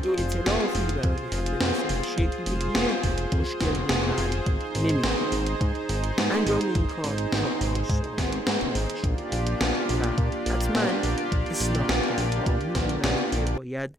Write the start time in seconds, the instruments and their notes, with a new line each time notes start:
Already playing: analog synth pad F4 G#4 C5
0.03 closed hi-hat
0.18 analog synth bass F1, open hi-hat
0.32 closed hi-hat
0.46 analog synth bass F1, snare, closed hi-hat
0.61 closed hi-hat
0.75 analog synth bass F1, open hi-hat
0.89 closed hi-hat
1.03 analog synth bass F2, kick, closed hi-hat
1.18 closed hi-hat
1.32 analog synth bass F1, open hi-hat
1.46 closed hi-hat
1.61 analog synth bass F2, snare, closed hi-hat
1.75 closed hi-hat
1.89 analog synth bass F1, open hi-hat
2.03 closed hi-hat
2.18 analog synth bass F1, kick, closed hi-hat
2.32 closed hi-hat
2.46 analog synth bass F1, open hi-hat
2.61 closed hi-hat
2.75 analog synth bass F1, snare, closed hi-hat
2.89 closed hi-hat
3.03 analog synth bass F1, kick, open hi-hat
3.18 closed hi-hat
3.32 analog synth bass F2, kick, closed hi-hat
3.46 closed hi-hat
3.61 analog synth bass F1, kick, snare, open hi-hat
3.75 closed hi-hat
3.89 analog synth bass F1, snare, closed hi-hat
4.03 closed hi-hat
4.18 analog synth bass F1, open hi-hat
4.32 closed hi-hat
4.46 analog synth bass G#1, analog synth pad D#4, kick, closed hi-hat
4.61 closed hi-hat
4.75 analog synth bass G#1, open hi-hat
4.89 closed hi-hat
5.04 analog synth bass G#1, snare, closed hi-hat
5.18 closed hi-hat
5.32 analog synth bass G#1, open hi-hat
5.46 closed hi-hat
5.61 analog synth bass G#2, kick, closed hi-hat
5.75 closed hi-hat
5.89 analog synth bass G#1, open hi-hat
6.04 closed hi-hat
6.18 analog synth bass G#2, snare, closed hi-hat
6.32 closed hi-hat
6.47 analog synth bass G#1, open hi-hat
6.61 closed hi-hat
6.75 analog synth bass G#1, kick, closed hi-hat
6.89 closed hi-hat
7.04 analog synth bass G#1, open hi-hat
7.18 closed hi-hat
7.32 analog synth bass G#1, snare, closed hi-hat
7.47 closed hi-hat
7.61 analog synth bass G#1, open hi-hat
7.75 closed hi-hat
7.89 analog synth bass G#2, kick, closed hi-hat
8.04 closed hi-hat
8.18 analog synth bass G#1, kick, snare, open hi-hat
8.32 closed hi-hat
8.47 analog synth bass G#2, snare, closed hi-hat
8.61 closed hi-hat
8.75 analog synth bass G#1, open hi-hat
8.90 closed hi-hat
9.04 analog synth bass A#1, analog synth pad A#3 D4 F4 G4 D5, kick, closed hi-hat
9.18 closed hi-hat
9.32 analog synth bass A#1, open hi-hat
9.47 closed hi-hat
9.61 analog synth bass A#1, snare, closed hi-hat
9.75 closed hi-hat
9.89 analog synth bass A#1, open hi-hat
10.04 closed hi-hat
10.18 analog synth bass A#2, kick, closed hi-hat
10.32 closed hi-hat
10.46 analog synth bass A#1, open hi-hat
10.61 closed hi-hat
10.75 analog synth bass A#2, snare, closed hi-hat
10.89 closed hi-hat
11.03 analog synth bass A#1, open hi-hat
11.18 closed hi-hat
11.32 analog synth bass A#1, kick, closed hi-hat
11.46 closed hi-hat
11.60 analog synth bass A#1, open hi-hat
11.75 closed hi-hat
11.89 analog synth bass A#1, snare, closed hi-hat
12.03 closed hi-hat
12.18 analog synth bass A#1, open hi-hat
12.32 closed hi-hat
12.46 analog synth bass A#2, kick, closed hi-hat
12.61 closed hi-hat
12.75 analog synth bass A#1, kick, snare, open hi-hat
12.89 closed hi-hat
13.04 analog synth bass A#1, snare, closed hi-hat
13.18 closed hi-hat
13.32 analog synth bass A#1, open hi-hat
13.47 closed hi-hat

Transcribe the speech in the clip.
ائتلافی برای حل مسئله شکل بگیره مشکل رو حل نمی‌کنه. انجام این کار چهار سال طول کشیده و حتما اصلاحگرها می‌دونن که باید